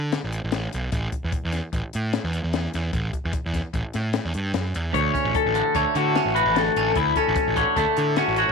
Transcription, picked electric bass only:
Already playing: D3
0.24 A1
0.44 A1
0.74 B1
0.92 A1
1.24 E2
1.45 E2
1.73 A1
1.95 A2
2.24 E2
2.44 E2
2.74 E2
2.94 A1
3.25 E2
3.46 E2
3.74 A1
3.95 A2
4.25 E2
4.35 G2
4.54 F#2
4.75 E2
4.95 D2
5.25 A1
5.46 A1
5.75 D2
5.95 D3
6.25 A1
6.45 A1
6.76 A1
6.96 D2
7.28 A1
7.47 A1
7.77 D2
7.98 D3
8.28 A1
8.48 A1

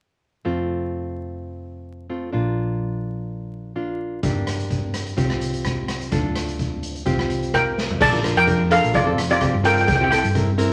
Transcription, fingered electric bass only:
0.45 F1
2.34 A#1
4.23 G1
5.18 C2
6.12 D2
7.07 C2
8.01 A#1
8.36 F2
8.84 A#1
8.94 F1
9.18 F1
9.54 G2
9.88 C2
10.24 G2

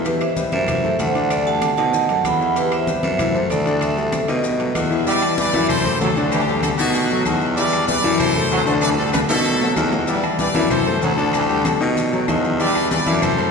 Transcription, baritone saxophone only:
Already playing: E2
0.52 F#2
0.99 D2
1.78 B2
2.10 F#2
2.25 E2
3.04 F#2
3.50 D2
4.29 B2
4.75 E2
5.53 F#2
6.01 D2
6.79 B2
7.26 E2
8.04 F#2
8.50 D2
9.29 B2
9.77 E2
10.54 F#2
11.02 D2
11.81 B2
12.28 E2
13.07 F#2

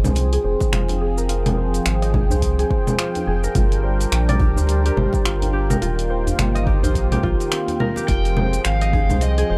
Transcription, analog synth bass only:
0.04 C2
0.44 F1
0.73 F1
1.86 G#1
2.31 C2
3.27 F1
3.55 G1
4.12 A#1
4.57 D2
4.97 G1
5.25 G1
5.82 D#1
6.39 G1
6.84 A#1
7.24 A#1
8.09 F1
8.65 G#1
9.10 C2
9.50 F1

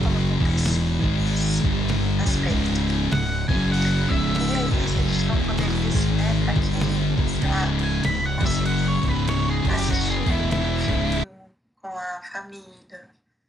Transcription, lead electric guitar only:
3.12 F#5
3.48 G#5
3.72 F#5
4.09 E5
7.83 G#5
8.05 B5
8.26 F#5
8.46 E5
8.66 F#5
8.88 C#5
9.09 B4
9.29 C#5
9.50 G#4
9.69 G4
9.91 F#4
10.10 G#4
10.29 E4
10.51 E4

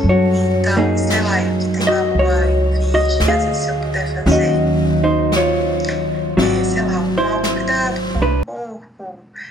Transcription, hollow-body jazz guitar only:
0.09 F#4 C#5
0.77 F#3 A#3 D#4 G#4
1.87 F#4 D#5
2.19 F#4 C#5
2.94 F#4 D#5
3.28 G#4 F5
4.26 D#3 F#3 C#4
4.32 F#4 D#5
5.04 D#4 C5
5.36 F4 C#5
6.37 F#3 C4 E4
6.42 F#4 D5
7.18 E4 C5
8.22 D4 B4

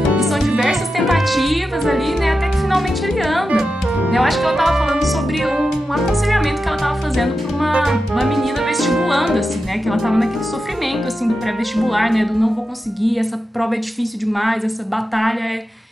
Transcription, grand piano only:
Already playing: E3 A3 D4 G4 B4
0.04 D3 G3 C#4 F#4 A4
0.98 D3 G3 C4 F4 A#4
1.82 E3 D4 G4 A4 C5
2.87 D3 G3 C4 F4 A4
3.96 C3 F3 A#3 E4 G4
5.01 D3 G3 C4 F4 A4
5.95 F3 A#3 D#4 G#4 C5
7.15 F3 A#3 D#4 G#4 C5
8.21 G#3 C4 F4 A#4 D5
8.79 F3 A#3 D#4 G#4 C5
9.28 G#3 D4 G4 C5 D#5
9.85 F3 G#3 A#3 D#4 C5
10.34 D#3 G#3 D4 G4 A#4
10.92 F3 A#3 D#4 G#4 C5
11.28 G3 C4 F4 A#4 D5
11.76 F3 A#3 D#4 G#4 C5
13.77 D#3 G#3 D4 G4 A#4

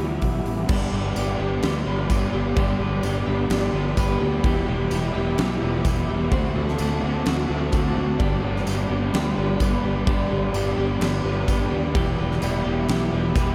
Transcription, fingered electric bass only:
0.00 D2
0.23 B1
0.45 A1
0.69 G1
0.92 G1
1.16 G1
1.40 G1
1.63 D2
1.87 G1
2.10 G1
2.33 G1
2.57 G1
2.80 G1
3.04 G1
3.27 G1
3.50 G1
3.73 G1
3.97 G1
4.21 D2
4.44 E1
4.68 E1
4.92 E1
5.15 E1
5.38 B1
5.62 E1
5.85 E1
6.09 E1
6.32 D2
6.56 D2
6.80 D2
7.03 D2
7.27 D2
7.49 D2
7.73 D2
7.97 D2
8.20 G1
8.44 G1
8.67 G1
8.90 G1
9.14 D2
9.38 G1
9.61 G1
9.85 G1
10.07 G1
10.31 G1
10.54 G1
10.78 G1
11.01 G1
11.24 G1
11.48 G1
11.72 D#2
11.95 E1
12.19 E1
12.42 E1
12.66 E1
12.89 B1
13.13 E1
13.35 E1

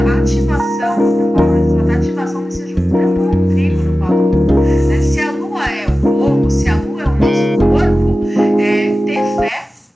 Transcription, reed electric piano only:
Already playing: G#3 C#4 D#4 F4 A#4
0.60 A#5
0.82 F5
0.97 G#3 C#4 D#4 F4 A#4
1.36 F#3 C#4 D#4 F4 A#4
2.92 F#3 C#4 D#4 F4 A#4
4.08 F#3 C#4 D#4 F4 A#4
4.47 G#3 C#4 D#4 F4 G#4
4.57 A#4
6.03 G#3 C#4 D#4 F4 A#4
7.19 G#3 C#4 D#4 F4 A#4
7.58 G#3 C4 D#4 F4 G#4
8.36 G#3 C4 D#4 F4 G#4
9.16 C5 G#5
9.38 G#4 F5

